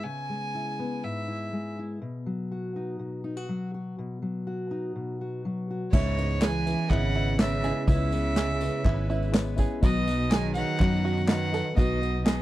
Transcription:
Already playing: steel-string acoustic guitar B3
0.04 steel-string acoustic guitar C#3, fiddle G#5
0.30 steel-string acoustic guitar G#3
0.55 steel-string acoustic guitar E4
0.79 steel-string acoustic guitar B3
1.04 steel-string acoustic guitar G#2, fiddle E5
1.28 steel-string acoustic guitar E4
1.53 steel-string acoustic guitar G#3
1.79 steel-string acoustic guitar E4
2.02 steel-string acoustic guitar B2
2.26 steel-string acoustic guitar F#3
2.51 steel-string acoustic guitar F#4
2.76 steel-string acoustic guitar D#4
2.99 steel-string acoustic guitar B2
3.24 steel-string acoustic guitar D#4
3.37 steel-string acoustic guitar F#4
3.49 steel-string acoustic guitar F#3
3.74 steel-string acoustic guitar F#4
3.99 steel-string acoustic guitar B2
4.22 steel-string acoustic guitar F#3
4.47 steel-string acoustic guitar F#4
4.71 steel-string acoustic guitar D#4
4.96 steel-string acoustic guitar B2
5.21 steel-string acoustic guitar F#4
5.45 steel-string acoustic guitar F#3
5.71 steel-string acoustic guitar F#4
5.91 fingered electric bass C#2, felt piano C#2 C#3 G#3 C#4 E4 B4 C#5, cello G#2, steel-string acoustic guitar C#3 G#3 B3 E4 B4, five-string banjo E4, fiddle C#5, kick, crash, tambourine
6.17 felt piano G#3 C#4 E4 B4 C#5, steel-string acoustic guitar B3 E4 B4, tambourine
6.31 tambourine
6.41 cello E3, felt piano G#3 C#4 E4 B4 C#5, steel-string acoustic guitar G#3 B3 E4 B4, five-string banjo G#4, fiddle G#5, snare, clap, tambourine
6.65 felt piano G#3 C#4 E4 B4 E5, steel-string acoustic guitar B3 E4 B4, tambourine
6.89 fingered electric bass G#1, steel-string acoustic guitar C#3 G#3 B3 E4 B4, cello C#3, felt piano G#3 C#4 E4 B4 D#5, five-string banjo E4, fiddle F#5, kick, clap
7.15 felt piano G#3 C#4 E4 B4 D#5, five-string banjo E4, tambourine
7.28 tambourine
7.39 cello C#3, felt piano G#3 C#4 E4 B4 C#5, steel-string acoustic guitar G#3 B3 E4 B4, fiddle E5, snare, clap, tambourine
7.63 felt piano G#3 C#4 E4 B4 D#5, five-string banjo G#4, tambourine
7.88 felt piano C#2 C#3 G#3 C#4 E4 B4 C#5, fingered electric bass C#2, steel-string acoustic guitar C#3 G#3 B3 E4 B4, five-string banjo E4, fiddle E5, kick, tambourine
7.92 cello C#3
8.11 felt piano G#3 C#4 E4 B4 E5, steel-string acoustic guitar B3 E4 B4, tambourine
8.25 tambourine
8.35 steel-string acoustic guitar G#3 B3 E4 B4, felt piano G#3 C#4 E4 B4 D#5, five-string banjo G#4, snare, clap, tambourine
8.61 felt piano G#3 C#4 E4 B4 C#5, steel-string acoustic guitar B3 E4 B4, tambourine
8.84 fingered electric bass G#1, steel-string acoustic guitar C#3 G#3 B3 E4 B4, felt piano G#3 C#4 E4 B4 C#5, five-string banjo E4, kick, clap
9.09 felt piano G#3 C#4 E4 B4 C#5, five-string banjo E4, tambourine
9.22 tambourine
9.32 felt piano G#3 C#4 E4 B4 C#5, steel-string acoustic guitar G#3 B3 E4 B4, snare, clap, tambourine
9.46 tambourine
9.56 felt piano G#3 C#4 E4 B4 C#5, five-string banjo G#4, kick, tambourine
9.81 felt piano B1 B2 F#3 B3 D#4 B4 D#5, fingered electric bass B1, steel-string acoustic guitar B2 D#3 F#3 B3 D#4 B4, cello B2, five-string banjo F#4, fiddle D#5, kick, tambourine
10.06 felt piano F#3 B3 D#4 B4 D#5, steel-string acoustic guitar F#3 B3 D#4 B4, tambourine
10.20 tambourine
10.30 cello D#3, felt piano F#3 D#4 C#5, steel-string acoustic guitar F#3 B3 D#4 B4, five-string banjo G#4, fiddle G#5, snare, clap, tambourine
10.53 cello D#3, felt piano F#3 B3 D#4 B4 C#5, steel-string acoustic guitar D#4 B4, fiddle F#5, tambourine
10.57 steel-string acoustic guitar F#3 B3
10.80 fingered electric bass F#2, steel-string acoustic guitar B2 D#3 F#3 B3 D#4 B4, felt piano F#3 B3 D#4 C#5, five-string banjo F#4, kick, clap
11.04 felt piano F#3 B3 D#4 B4, five-string banjo F#4, tambourine
11.18 tambourine
11.27 cello D#3, felt piano F#3 B3 D#4 B4 D#5, steel-string acoustic guitar F#3 B3 D#4 B4, fiddle F#5, snare, clap, tambourine
11.52 felt piano F#3 B3 D#4 B4 D#5, five-string banjo A4, tambourine
11.75 felt piano B1 B2 F#3 B3 D#4 B4 D#5, fingered electric bass B1, cello B2, steel-string acoustic guitar B2 D#3 F#3 B3 D#4 B4, five-string banjo F#4, fiddle D#5, kick, tambourine
12.00 felt piano F#3 B3 D#4 B4 F#5, steel-string acoustic guitar F#3 B3 D#4 B4, tambourine
12.24 cello B2, felt piano F#3 B3 D#4 D#5, steel-string acoustic guitar F#3 B3 D#4, five-string banjo G#4, fiddle D#5, snare, clap
12.28 steel-string acoustic guitar B4, tambourine

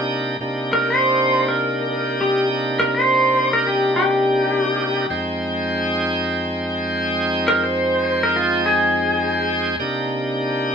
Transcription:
Already playing: tonewheel organ C3 A#3 D4 D#4 G4
0.41 tonewheel organ C3 A#3 D4 D#4 G4
0.73 electric slide guitar A#4
0.90 electric slide guitar C5
1.48 electric slide guitar A#4
2.21 electric slide guitar G4
2.80 electric slide guitar A#4
2.95 electric slide guitar C5
3.53 electric slide guitar A#4
3.67 electric slide guitar G4
3.96 electric slide guitar G4
5.10 tonewheel organ F2 G#3 C4 D#4 G5
7.48 electric slide guitar A#4
7.64 electric slide guitar C5
8.23 electric slide guitar A#4
8.36 electric slide guitar F4
8.66 electric slide guitar G#4
9.79 tonewheel organ C3 A#3 D4 D#4 G4

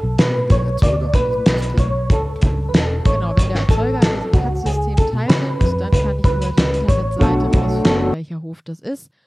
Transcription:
Already playing: synth keys A4
0.03 fingered electric bass B1
0.18 fingered electric bass B2, synth keys B4, snare, closed hi-hat
0.50 fingered electric bass B1, synth keys C#5, kick, closed hi-hat
0.82 fingered electric bass D2, synth keys D5, kick, closed hi-hat
1.14 fingered electric bass B1, synth keys B4, kick, closed hi-hat
1.46 fingered electric bass B1, snare, closed hi-hat
1.62 closed hi-hat
1.77 fingered electric bass B1, synth keys C#5, kick, closed hi-hat
2.10 fingered electric bass C#2, synth keys A4, kick, closed hi-hat
2.42 fingered electric bass C#2, kick, closed hi-hat
2.69 synth keys B4
2.73 fingered electric bass E1, synth keys A4, snare, closed hi-hat
3.05 fingered electric bass A1, synth keys C#5, kick, closed hi-hat
3.37 fingered electric bass G#1, kick, closed hi-hat
3.55 snare
3.69 fingered electric bass A1, synth keys A4, kick, closed hi-hat
4.02 snare, closed hi-hat
4.33 fingered electric bass C#2, synth keys F#4, kick, closed hi-hat
4.65 fingered electric bass C#2, synth keys G#4, closed hi-hat
4.97 synth keys A4, kick, closed hi-hat
5.13 fingered electric bass B2
5.28 fingered electric bass C#3, synth keys B4, snare, closed hi-hat
5.59 fingered electric bass F2, synth keys B4, kick, closed hi-hat
5.92 fingered electric bass C#2, synth keys B4, kick, closed hi-hat
6.24 fingered electric bass C#2, synth keys B4, kick, closed hi-hat
6.42 closed hi-hat
6.57 fingered electric bass C#2, snare, closed hi-hat
6.74 closed hi-hat
6.88 fingered electric bass A1, synth keys C#5, kick, closed hi-hat
7.19 fingered electric bass B1, clean electric guitar B2 F#3 A3 D4 F#4, tonewheel organ D4 F#4 A4 C#5, synth keys A4, kick, closed hi-hat
7.51 fingered electric bass B1, clean electric guitar A3 D4 F#4, tonewheel organ D4 F#4 A4 C#5, kick, closed hi-hat
7.84 fingered electric bass F#1, clean electric guitar B2 F#3 A3 D4 F#4, synth keys A4, snare, closed hi-hat

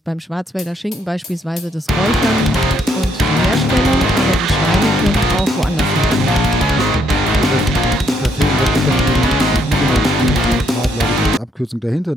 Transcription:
0.59 closed hi-hat
0.92 closed hi-hat
1.24 closed hi-hat
1.56 closed hi-hat
1.89 picked electric bass D1, distorted electric guitar D2 A2 D3, kick, crash
2.05 picked electric bass D#1, distorted electric guitar D#2 A#2 D#3, crash
2.14 kick
2.22 picked electric bass D1, distorted electric guitar D2 A2 D3, snare, crash
2.38 picked electric bass D1, distorted electric guitar D2 A2, crash
2.46 kick
2.54 picked electric bass F1, distorted electric guitar F2 C3 F3, kick, crash
2.63 kick
2.71 kick, crash
2.79 kick
2.87 snare, crash
3.03 kick, crash
3.20 picked electric bass D1, distorted electric guitar D2 A2 D3, kick, crash
3.36 picked electric bass D#1, distorted electric guitar D#2 A#2 D#3, crash
3.44 kick
3.52 picked electric bass D1, distorted electric guitar D2 A2, snare, crash
3.69 picked electric bass F1, distorted electric guitar F2 C3 F3, crash
3.77 kick
3.85 kick, crash
3.93 kick
4.01 picked electric bass G#1, distorted electric guitar G#2 D#3 G#3, kick, crash
4.09 kick
4.17 picked electric bass D#1, distorted electric guitar D#2 A#2 D#3, snare, crash
4.33 muted picked electric bass stroke, muted distorted electric guitar stroke, kick, crash
4.48 picked electric bass G1, distorted electric guitar G2 D3 G3, kick, crash
4.65 picked electric bass G#1, distorted electric guitar G#2 D#3 G#3, crash
4.74 kick
4.82 picked electric bass G1, distorted electric guitar G2 D3 G3, snare, crash
4.99 picked electric bass G1, distorted electric guitar G2 D3, crash
5.06 kick
5.14 picked electric bass A#1, distorted electric guitar A#2 F3 A#3, kick, crash
5.22 kick
5.30 kick, crash
5.39 kick
5.46 snare, crash
5.63 kick, crash
5.79 picked electric bass G1, distorted electric guitar G2 D3 G3, kick, crash
5.95 picked electric bass G#1, distorted electric guitar G#2 D#3 G#3, crash
6.04 kick
6.11 picked electric bass G1, distorted electric guitar G2 D3, snare, crash
6.27 picked electric bass A#1, distorted electric guitar A#2 F3 A#3, crash
6.36 kick
6.44 kick, crash
6.53 kick
6.60 picked electric bass C#2, distorted electric guitar C#3 G#3 C#4, kick, crash
6.69 kick
6.77 picked electric bass G#1, distorted electric guitar G#2 D#3 G#3, snare
6.93 muted picked electric bass stroke, muted distorted electric guitar stroke, floor tom
7.10 picked electric bass G1, distorted electric guitar G2 D3 G3, kick, crash
7.26 picked electric bass G#1, distorted electric guitar G#2 D#3 G#3, crash
7.35 kick
7.42 picked electric bass G1, distorted electric guitar G2 D3 G3, snare, crash
7.59 picked electric bass G1, distorted electric guitar G2 D3, crash
7.67 kick
7.75 picked electric bass A#1, distorted electric guitar A#2 F3 A#3, kick, crash
7.84 kick
7.92 kick, crash
8.00 kick
8.08 snare, crash
8.25 kick, crash
8.40 picked electric bass G1, distorted electric guitar G2 D3 G3, kick, crash
8.57 picked electric bass G#1, distorted electric guitar G#2 D#3 G#3, crash
8.66 kick
8.75 picked electric bass G1, distorted electric guitar G2 D3, snare, crash
8.90 picked electric bass A#1, distorted electric guitar A#2 F3 A#3, crash
8.99 kick
9.07 kick, crash
9.15 kick
9.23 picked electric bass C#2, distorted electric guitar C#3 G#3 C#4, kick, crash
9.31 kick
9.39 picked electric bass G#1, distorted electric guitar G#2 D#3 G#3, snare, crash
9.56 muted picked electric bass stroke, muted distorted electric guitar stroke, kick, crash
9.72 picked electric bass G1, distorted electric guitar G2 D3 G3, kick, crash
9.88 picked electric bass G#1, distorted electric guitar G#2 D#3 G#3, crash
9.96 kick
10.04 picked electric bass G1, distorted electric guitar G2 D3 G3, snare, crash
10.19 picked electric bass G1, distorted electric guitar G2 D3, crash
10.28 kick
10.36 picked electric bass A#1, distorted electric guitar A#2 F3 A#3, kick, crash
10.44 kick
10.51 kick, crash
10.60 kick
10.68 snare, crash
10.83 kick, crash
11.00 picked electric bass G1, distorted electric guitar G2 D3 G3, kick, crash
11.17 picked electric bass G#1, distorted electric guitar G#2 D#3 G#3, crash
11.25 kick
11.33 distorted electric guitar G2, snare, crash

